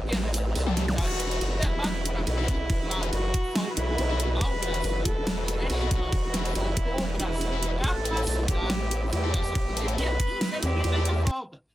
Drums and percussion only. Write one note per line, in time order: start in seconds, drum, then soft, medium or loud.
0.13 snare loud
0.13 ride medium
0.34 closed hi-hat medium
0.55 ride soft
0.67 high tom medium
0.77 snare medium
0.77 closed hi-hat medium
0.88 snare medium
0.98 kick loud
0.98 crash medium
0.98 ride medium
1.20 closed hi-hat medium
1.31 closed hi-hat soft
1.41 ride soft
1.63 kick medium
1.63 closed hi-hat medium
1.84 snare loud
1.84 ride medium
2.06 closed hi-hat medium
2.27 ride soft
2.48 kick loud
2.48 closed hi-hat medium
2.70 kick loud
2.70 ride medium
2.91 closed hi-hat medium
3.03 closed hi-hat soft
3.13 ride soft
3.34 kick medium
3.34 closed hi-hat medium
3.55 snare loud
3.55 ride medium
3.77 closed hi-hat medium
3.98 ride soft
4.20 closed hi-hat medium
4.41 kick loud
4.41 ride medium
4.63 closed hi-hat medium
4.74 closed hi-hat soft
4.84 ride soft
5.05 kick medium
5.05 closed hi-hat medium
5.27 snare loud
5.27 ride medium
5.48 closed hi-hat medium
5.70 ride soft
5.91 kick loud
5.91 closed hi-hat medium
6.12 kick loud
6.12 ride medium
6.34 snare medium
6.34 closed hi-hat medium
6.45 closed hi-hat soft
6.55 ride soft
6.77 kick medium
6.77 closed hi-hat medium
6.98 snare loud
6.98 ride medium
7.20 closed hi-hat medium
7.41 ride soft
7.63 closed hi-hat medium
7.84 kick loud
7.84 ride medium
8.05 closed hi-hat medium
8.17 closed hi-hat soft
8.27 ride soft
8.48 kick medium
8.48 closed hi-hat medium
8.70 snare loud
8.70 ride medium
8.91 closed hi-hat medium
9.13 ride soft
9.34 kick loud
9.34 closed hi-hat medium
9.55 kick loud
9.55 ride medium
9.77 closed hi-hat medium
9.88 closed hi-hat soft
9.98 ride soft
10.20 kick medium
10.20 closed hi-hat medium
10.41 snare loud
10.41 ride medium
10.63 closed hi-hat medium
10.84 ride soft
11.05 closed hi-hat medium
11.27 kick loud
11.27 ride medium